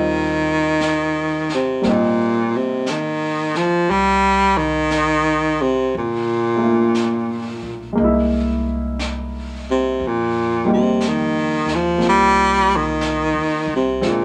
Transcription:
Already playing: D#2 D#3 G3 C4 D#4 F4
0.81 brush sweep, snare, hi-hat pedal
1.49 snare
1.54 C3
1.82 G#1 G3 A#3 C4, brush sweep, snare
1.87 A#2 D#4
2.56 C3
2.86 D#3, brush sweep, snare, hi-hat pedal
3.55 F3, snare
3.88 C2 G3, brush sweep
4.57 D#3
4.91 brush sweep, snare, hi-hat pedal
5.62 C3
5.93 G1, brush sweep
5.98 A#2
6.56 A3 A#3
6.60 D4 F4
6.95 brush sweep, snare, hi-hat pedal
7.62 B1
7.93 G#3 A#3
7.98 C2 D#4, brush sweep
8.04 E4
8.99 brush sweep, snare, hi-hat pedal
9.71 C3
10.00 F2, brush sweep
10.07 A#2
10.65 G3 A#3 D#4 G4
10.73 C3
11.01 brush sweep, snare, hi-hat pedal
11.08 D#3
11.65 D#2, snare
11.75 F3
11.98 C2 A#3 C4 F4, brush sweep, snare
12.09 G3
12.76 D#3
13.01 brush sweep, snare, hi-hat pedal
13.34 D#2
13.67 C2
13.76 C3
14.01 D2 G#3 C4 D4 F4, brush sweep, snare
14.08 A#2

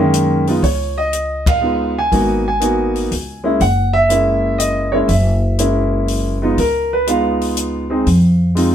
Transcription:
Already playing: F#2 G#3 A#3 C#4 E5
0.00 D#3
0.14 closed hi-hat
0.47 G#3 B3 D#4 F4, open hi-hat
0.62 C#2 C#5, kick, open hi-hat
0.98 D#5
1.13 closed hi-hat
1.46 F5, kick, ride
1.61 G#3 B3 D#4 F4
1.99 G#5
2.12 G#1 A#3 B3 D#4 F#4, kick, open hi-hat
2.48 G#5
2.60 A#3 B3 D#4 F#4, closed hi-hat
2.96 open hi-hat
3.11 C#2, open hi-hat
3.44 G#3 A#3 C#4 E4
3.60 F#1 F#5, kick, open hi-hat
3.93 E5
4.09 G#3 A#3 C#4 E4, closed hi-hat
4.58 D#5, closed hi-hat
4.92 G#3 A#3 C#4 E4 C#5
5.08 F#1 E5, kick, open hi-hat
5.58 G#3 A#3 C#4 E4, closed hi-hat
6.08 open hi-hat
6.42 G#3 B3 D#4 F4
6.58 C#2 A#4, kick, open hi-hat
6.93 B4
7.07 G#3 B3 D#4 F4 F5, closed hi-hat
7.41 open hi-hat
7.57 closed hi-hat
7.90 G#3 C4 D#4 G#4
8.06 F2, kick, open hi-hat
8.55 G#3 C4 D#4 F4, open hi-hat

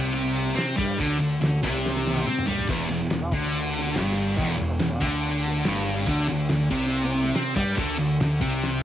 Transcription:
Already playing: C2 C3
0.13 ride
0.35 ride
0.54 C3 C4, snare, ride
0.77 G2 G3, kick, ride
0.99 D2 D3, kick, ride
1.20 D2 D3, ride
1.41 D2 D3, snare, ride
1.63 C2 C3, kick, ride
1.86 snare
1.97 snare
2.07 high tom
2.17 high tom
2.25 C3 C4, mid tom
2.39 mid tom
2.46 G2 G3, floor tom
2.58 floor tom
2.67 E1 E2, kick, crash
2.88 E1 E2, ride
3.10 E1 E2, snare, ride
3.31 D2 D3, kick, ride
3.52 ride
3.73 ride
3.95 G1 G2, snare, ride
4.17 ride
4.38 E1 E2, kick, ride
4.58 E1 E2, ride
4.80 E1 E2, snare, ride
5.00 D2 D3, kick, ride
5.23 ride
5.44 ride
5.64 G1 G2, snare, ride
5.86 ride
6.06 D2 D3, kick, ride
6.28 D2 D3, ride
6.49 D2 D3, snare, ride
6.70 C2 C3, kick, ride
6.92 ride
7.13 ride
7.35 C3 C4, snare, ride
7.56 G2 G3, kick, ride
7.76 D2 D3, kick, ride
7.99 D2 D3, ride
8.20 D2 D3, snare, ride
8.41 C2 C3, kick, ride
8.64 snare

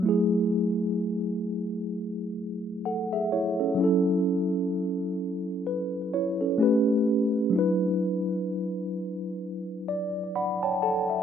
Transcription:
0.00 F#3 A3
0.06 E4 G#4
2.85 A4 F#5
3.13 G#4 E5
3.32 E4 C#5
3.60 C#4 A4
3.75 F#3 C#4
3.81 E4 A4
5.67 B4
6.14 E4 C#5
6.41 C#4 A4
6.58 A3 C#4 G4
6.63 B4
7.50 F#3 D4
7.56 E4 B4
9.88 D5
10.36 D5 F#5 B5
10.63 C#5 G5 A5
10.82 A4 F#5 A5
11.10 E5

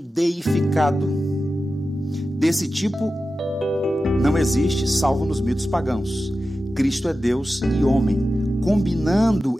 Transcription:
0.46 G2 D3 A3 B3 D4 G4
2.93 E5
3.39 B4 D5
3.61 G4 B4
3.84 E4 G4
4.04 C2 G2 G3 C4 E4 G4
7.62 B1 B2 A3 A#3 D4 G4
7.69 B3

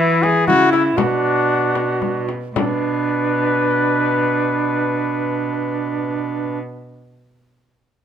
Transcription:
Already playing: E3 E4
0.00 E4
0.23 G#4, frame drum
0.47 C#3 E4 F#4, frame drum
0.72 E4, frame drum
0.97 B2 D4 F#4, frame drum
1.75 frame drum
2.02 frame drum
2.29 frame drum
2.56 B2 D4 B4, frame drum

